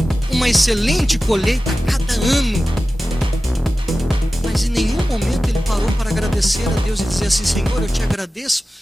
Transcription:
0.10 kick loud
0.10 closed hi-hat medium
0.22 snare medium
0.22 closed hi-hat medium
0.32 0.42 E1 loud
0.32 0.39 E3 medium
0.32 closed hi-hat medium
0.32 open hi-hat loud
0.44 0.53 E1 medium
0.44 closed hi-hat medium
0.55 0.61 E3 loud
0.55 kick loud
0.55 snare loud
0.55 closed hi-hat medium
0.66 closed hi-hat medium
0.77 0.86 E1 medium
0.77 closed hi-hat medium
0.77 open hi-hat medium
0.88 0.97 E1 medium
0.88 0.95 E3 medium
0.88 snare soft
0.88 closed hi-hat medium
0.99 kick loud
0.99 closed hi-hat medium
1.11 1.17 E3 loud
1.11 closed hi-hat medium
1.21 1.31 E1 medium
1.21 kick medium
1.21 snare soft
1.21 closed hi-hat medium
1.21 open hi-hat loud
1.32 1.42 E1 medium
1.32 snare soft
1.32 closed hi-hat medium
1.43 1.50 E3 medium
1.43 kick loud
1.43 snare loud
1.43 closed hi-hat medium
1.55 snare medium
1.55 closed hi-hat medium
1.65 1.75 B1 medium
1.65 1.72 E3 loud
1.65 snare loud
1.65 closed hi-hat medium
1.65 open hi-hat medium
1.77 1.86 E1 medium
1.77 closed hi-hat medium
1.77 closed hi-hat soft
1.88 kick loud
1.88 closed hi-hat medium
1.99 2.06 E3 medium
1.99 snare soft
1.99 closed hi-hat medium
2.10 2.20 E1 loud
2.10 closed hi-hat medium
2.10 open hi-hat loud
2.22 2.31 E1 medium
2.22 2.28 E3 loud
2.22 snare soft
2.22 closed hi-hat medium
2.33 kick loud
2.33 snare loud
2.33 closed hi-hat medium
2.44 closed hi-hat medium
2.54 2.64 E1 loud
2.54 2.61 E3 medium
2.54 closed hi-hat medium
2.54 open hi-hat medium
2.66 2.75 E1 medium
2.66 snare soft
2.66 closed hi-hat medium
2.77 2.83 E3 loud
2.77 kick loud
2.77 closed hi-hat loud
2.77 closed hi-hat medium
2.89 closed hi-hat medium
2.99 3.09 E1 medium
2.99 snare soft
2.99 closed hi-hat medium
2.99 open hi-hat loud
3.10 3.20 E1 medium
3.10 3.17 E3 medium
3.10 snare soft
3.10 closed hi-hat medium
3.21 kick loud
3.21 snare loud
3.21 closed hi-hat medium
3.32 3.39 E3 loud
3.32 closed hi-hat soft
3.32 closed hi-hat medium
3.44 3.53 B1 medium
3.44 closed hi-hat medium
3.44 open hi-hat medium
3.55 3.64 E1 medium
3.55 closed hi-hat medium
3.66 3.72 E3 medium
3.66 kick loud
3.66 closed hi-hat medium
3.77 snare medium
3.77 closed hi-hat soft
3.88 3.97 E1 loud
3.88 3.95 E3 loud
3.88 closed hi-hat medium
3.88 open hi-hat loud
4.00 4.08 E1 medium
4.00 closed hi-hat medium
4.10 kick loud
4.10 snare loud
4.10 closed hi-hat medium
4.22 4.28 E3 medium
4.22 closed hi-hat medium
4.33 4.42 E1 loud
4.33 closed hi-hat medium
4.33 open hi-hat medium
4.44 4.53 E1 medium
4.44 4.50 E3 medium
4.44 snare soft
4.44 closed hi-hat medium
4.55 kick loud
4.55 closed hi-hat medium
4.66 closed hi-hat soft
4.77 4.86 E1 medium
4.77 4.87 E4 medium
4.77 kick medium
4.77 snare soft
4.77 closed hi-hat medium
4.77 open hi-hat loud
4.88 4.97 E1 medium
4.88 snare medium
4.88 closed hi-hat medium
4.99 5.03 D3 medium
4.99 kick loud
4.99 snare loud
4.99 closed hi-hat medium
5.10 snare medium
5.10 closed hi-hat soft
5.22 5.31 B1 medium
5.22 5.28 C4 medium
5.22 closed hi-hat medium
5.22 open hi-hat medium
5.33 5.42 E1 medium
5.33 5.37 F#3 medium
5.33 closed hi-hat medium
5.44 kick loud
5.44 closed hi-hat medium
5.55 5.61 E3 loud
5.55 snare soft
5.55 closed hi-hat medium
5.66 5.75 E1 loud
5.66 closed hi-hat medium
5.66 open hi-hat loud
5.77 5.86 E1 medium
5.77 snare medium
5.77 closed hi-hat soft
5.88 5.92 G3 medium
5.88 kick loud
5.88 snare loud
5.88 closed hi-hat medium
6.00 closed hi-hat medium
6.10 6.19 E1 loud
6.10 6.17 E3 loud
6.10 closed hi-hat medium
6.10 open hi-hat medium
6.21 6.31 E1 medium
6.21 snare medium
6.21 closed hi-hat soft
6.33 kick loud
6.33 closed hi-hat medium
6.44 6.48 G3 medium
6.44 closed hi-hat soft
6.54 6.64 E1 medium
6.54 snare soft
6.54 closed hi-hat medium
6.54 open hi-hat loud
6.66 6.75 E1 medium
6.66 6.72 E3 loud
6.66 snare soft
6.66 closed hi-hat soft
6.77 kick loud
6.77 snare loud
6.77 closed hi-hat medium
6.88 closed hi-hat soft
6.99 7.08 B1 medium
6.99 7.03 G3 medium
6.99 closed hi-hat medium
6.99 open hi-hat medium
7.11 7.19 E1 medium
7.11 closed hi-hat soft
7.22 7.28 E3 loud
7.22 kick loud
7.22 closed hi-hat medium
7.33 snare medium
7.33 closed hi-hat soft
7.44 7.53 E1 loud
7.44 closed hi-hat medium
7.44 open hi-hat loud
7.55 7.64 E1 medium
7.55 7.59 G3 medium
7.55 closed hi-hat medium
7.66 kick loud
7.66 snare loud
7.66 closed hi-hat medium
7.77 7.84 E3 loud
7.77 closed hi-hat soft
7.88 7.97 E1 loud
7.88 closed hi-hat medium
7.88 open hi-hat medium
7.99 8.08 E1 medium
7.99 snare soft
7.99 closed hi-hat soft
8.10 kick loud
8.10 closed hi-hat medium

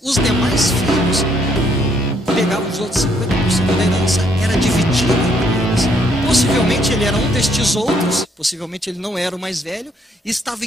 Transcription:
0.17 0.49 B0 loud
0.17 0.50 B1 medium
0.17 0.50 B2 loud
0.17 kick loud
0.17 open hi-hat medium
0.51 0.67 C#1 medium
0.51 0.66 C#2 medium
0.51 0.67 C#3 loud
0.51 kick loud
0.67 0.82 B0 medium
0.67 0.84 B1 medium
0.67 0.84 B2 medium
0.83 2.03 C#1 medium
0.83 2.07 C#2 medium
0.83 2.07 C#3 loud
0.83 open hi-hat medium
0.88 snare loud
1.41 snare soft
1.56 kick loud
1.56 open hi-hat medium
2.26 snare loud
2.26 open hi-hat medium
2.96 kick loud
2.96 open hi-hat medium
3.30 4.49 F#1 medium
3.30 4.51 F#2 loud
3.30 4.52 F#3 loud
3.30 kick loud
3.66 snare loud
3.66 open hi-hat medium
4.37 open hi-hat medium
4.54 4.70 B0 loud
4.54 4.70 B1 medium
4.54 4.70 B2 medium
4.54 kick loud
4.71 4.87 E1 medium
4.71 4.88 E2 medium
4.71 4.88 E3 loud
4.71 kick loud
4.88 5.36 B0 medium
4.88 5.40 B1 loud
4.88 5.40 B2 loud
5.07 snare loud
5.07 open hi-hat medium
5.42 5.73 A1 loud
5.42 5.75 A2 loud
5.42 5.75 A3 loud
5.42 kick loud
5.77 6.09 B0 loud
5.77 6.10 B1 loud
5.77 6.10 B2 loud
5.77 kick loud
5.77 open hi-hat medium
6.11 6.27 C#1 loud
6.11 6.27 C#2 loud
6.11 6.27 C#3 loud
6.28 6.44 B0 medium
6.28 6.44 B1 medium
6.28 6.45 B2 medium
6.28 kick loud
6.45 7.64 C#1 medium
6.45 7.66 C#2 loud
6.45 7.67 C#3 loud
6.45 snare loud
6.45 open hi-hat medium
7.01 snare soft
7.16 kick loud
7.16 open hi-hat medium
7.86 snare loud
7.86 open hi-hat medium

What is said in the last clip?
Os demais filhos pegavam os outros 50% da herança, era dividido entre eles. Possivelmente ele era um destes outros, possivelmente ele não era o mais velho, e estava